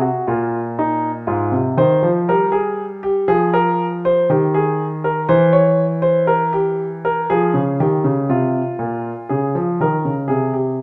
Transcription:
0.01 F#4
0.27 A#2 F4
0.79 D#4
1.27 G#2 F4
1.52 C3
1.77 D#3 C5
2.03 F3
2.29 G3 A#4
2.52 G#4
3.03 G4
3.28 F3 G#4
3.54 A#4
4.05 C5
4.30 D#3 G4
4.54 G#4
5.04 A#4
5.29 E3 C5
5.53 C#5
6.02 C5
6.27 A#4
6.53 G4
7.05 A#4
7.30 F3 G#4
7.54 C#3
7.80 D#3 G4
8.04 C#3
8.29 C3 F4
8.79 A#2
9.29 C#3 G#4
9.55 F3
9.80 D#3 A#4
10.05 C#3
10.28 C3 G#4
10.54 G4

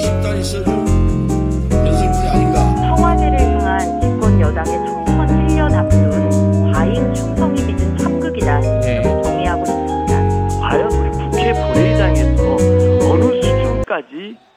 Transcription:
0.02 F#1 F#3 C#4 E4 A4, shaker
0.07 C#5
0.23 shaker
0.28 C#5
0.44 shaker
0.66 C#2 A3 D#4 G4, shaker
0.86 F1 F3, shaker
1.08 C2, shaker
1.29 A3 D#4 G4, shaker
1.51 shaker
1.70 E1 E3 G#3 D#4 F#4 D#5, shaker
1.92 F#5, shaker
2.13 shaker
2.33 B1 G#3 D#4 F#4, shaker
2.55 B1 B2 G#5, shaker
2.76 B1 F#5, shaker
2.97 G#3 D#4 F#4, shaker
3.17 F#5, shaker
3.38 D2 D3 C4 F4 G#4 F5, shaker
3.60 F5, shaker
3.80 shaker
4.01 G#2 B3 F4, shaker
4.22 G1 G3, shaker
4.43 D2, shaker
4.65 B3 F4 G#4 G#5, shaker
4.86 shaker
5.06 C2 C3 G3 A#3 D#4 G5, shaker
5.28 G3 A#3 D#4, shaker
5.49 shaker
5.69 G2 D#5, shaker
5.90 G2 G3 A#3 D#4, shaker
6.11 G2 G3 A#3 D#4, shaker
6.31 shaker
6.53 E5, shaker
6.74 A1 A2 G3 B3 C#4, shaker
6.94 G3 B3 C#4, shaker
7.15 shaker
7.36 E2 G3 B3 C#4, shaker
7.57 E2 E3, shaker
7.78 E2, shaker
7.99 G3 B3 C#4, shaker
8.20 shaker
8.39 G#1 G#3 C4 G4 A#4 C#5, shaker
8.43 C5
8.62 D#5, shaker
8.82 shaker
9.03 D#2 C4 G4 A#4, shaker
9.24 D#2 D#3 F5, shaker
9.45 D#2, shaker
9.65 C4 G4 A#4 G5, shaker
9.87 G#5, shaker
10.07 F#1 F#3 E4 G#4 A#4, shaker
10.30 shaker
10.50 shaker
10.70 C#2 E4 G#4 A#4, shaker
10.90 C#2 C#3, shaker
11.13 C#2, shaker
11.32 E4 F#4 G#4 A#4 F#5, shaker
11.54 D#4 D#5, shaker
11.75 B1 B3 D#4 A#4 C#5, shaker
11.95 shaker
12.15 C#4 C#5, shaker
12.37 F#2 B3 D#4 B4 C#5, shaker
12.58 F#2 F#3 B3 B4, shaker
12.79 shaker
13.00 F#2 D#4 A#4 C#5, shaker
13.22 shaker
13.42 G#1 G#3 C4 E4 F#4 C5, shaker
13.64 shaker

